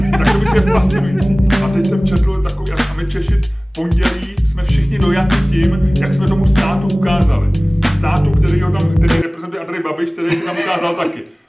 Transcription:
Already playing: A1 C#3 G3
0.26 C#3, snare, clap, closed hi-hat
0.57 F#3, kick, closed hi-hat
0.76 B1
0.89 C#3, closed hi-hat
1.21 A1 G3, kick, closed hi-hat
1.39 kick
1.52 G3, snare, clap, closed hi-hat
1.83 F#3, closed hi-hat
2.02 F#1
2.16 G1, kick, closed hi-hat
2.49 closed hi-hat
2.66 closed hi-hat
2.79 snare, clap, closed hi-hat
3.11 closed hi-hat
3.28 G1, kick
3.43 closed hi-hat
3.75 closed hi-hat
3.91 E1, kick, closed hi-hat
4.04 snare, clap, closed hi-hat
4.22 snare
4.37 G1, kick, closed hi-hat
4.68 A1 C#3, kick, closed hi-hat
5.00 G3, kick, closed hi-hat
5.31 C#3, snare, clap, closed hi-hat
5.62 F#3, kick, closed hi-hat
5.81 B1
5.95 C#3, closed hi-hat
6.26 A1 G3, kick, closed hi-hat
6.44 kick
6.57 G3, snare, clap, closed hi-hat
6.89 F#3, closed hi-hat
7.07 F#1
7.21 G1 G2, kick, closed hi-hat
7.53 E3, closed hi-hat
7.84 G2, snare, clap, closed hi-hat
8.16 D3, closed hi-hat
8.34 G1, kick
8.48 G2, closed hi-hat
8.78 E3, closed hi-hat
8.97 E1, kick
9.10 E3, snare, clap, closed hi-hat

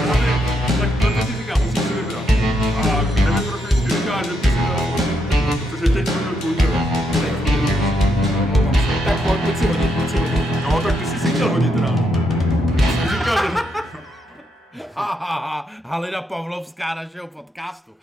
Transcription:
Already playing: D2 D3
0.05 snare
0.13 B1 B2, kick, ride, crash
0.48 ride
0.68 B1 B2, snare, ride
1.01 A1 A2, kick, ride
1.21 ride
1.55 kick, ride
1.75 snare, ride
2.10 ride
2.29 A1 A2, kick, ride
2.63 ride
2.83 A1 A2, snare, ride
3.17 G1 G2, kick, ride
3.37 ride
3.71 kick, ride
3.89 snare, ride
4.24 ride
4.43 E1 E2, kick, ride
4.78 ride
4.97 E1 E2, snare, ride
5.31 D2 D3, kick, ride
5.51 ride
5.86 kick, ride
6.06 snare, ride
6.41 ride
6.59 E1 E2, kick, ride
6.95 ride
7.13 E1 E2, snare, ride
7.47 D2 D3, kick, ride
7.66 G1 G2, ride
8.01 kick, ride
8.23 snare
8.55 kick
8.64 floor tom
8.73 E1 E2 B2 E3, kick, crash
9.08 kick, crash
9.17 crash
9.28 kick, crash
9.45 crash
9.63 kick, crash
9.73 crash
9.83 kick, crash
9.99 crash
10.17 kick, crash
10.26 crash
10.36 kick, crash
10.53 crash
10.70 kick, crash
10.80 crash
10.90 kick, crash
11.07 crash
11.25 snare
11.34 snare
11.43 high tom
11.60 high tom
11.78 high tom
11.87 mid tom
11.97 mid tom
12.14 mid tom
12.31 mid tom
12.40 mid tom
12.50 floor tom
12.68 floor tom
12.78 E1 E2 B2 E3, kick, snare, crash

